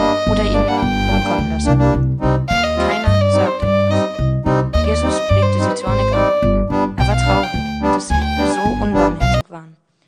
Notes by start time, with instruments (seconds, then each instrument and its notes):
Already playing: accordion G3 A#3 D4, violin D#5
0.27 upright bass G1
0.53 accordion A#3 D4, violin D5
0.67 accordion G3 A#3 D4, violin F#5
0.81 upright bass G1, violin G5
1.10 accordion A#3 D4
1.24 accordion G3 A#3 D4
1.38 upright bass D2
1.65 upright bass C2, accordion A#3 D4
1.79 accordion G3 A#3 D4
1.95 upright bass C2
2.20 upright bass C2, accordion G3 C4 D#4
2.49 upright bass D#2, violin F5
2.64 violin D#5
2.77 accordion G3 C4 F4
2.91 violin F5
3.06 upright bass G2, violin D#5
3.20 violin D5
3.33 accordion G3 C4 D#4
3.48 violin C5
3.62 upright bass G2, violin D5
3.90 accordion G3 C4 D#4, violin D#5
4.19 upright bass C2
4.45 upright bass C2, accordion G3 C4 D#4
4.74 upright bass D#2, violin D#5
4.87 violin D5
5.03 accordion G3 C4 D#4
5.15 violin D#5
5.29 upright bass G2, violin D5
5.42 violin C5
5.58 accordion G3 C4 D#4
5.69 violin B4
5.84 upright bass G#1, violin C5
6.13 accordion G3 C4 D#4, violin D5
6.42 upright bass G1
6.70 upright bass G1, accordion G3 B3 D4
6.98 upright bass B1, violin G5
7.14 violin F5
7.25 accordion G3 B3 D4
7.43 violin G5
7.54 upright bass D2
7.81 accordion G3 B3 D4
8.10 upright bass D2, violin G#5
8.25 violin G5
8.38 accordion G3 B3 D4
8.53 violin G#5
8.65 upright bass G1
8.93 upright bass G1, accordion G3 B3 D4
9.21 upright bass B1, violin F5
9.34 violin D#5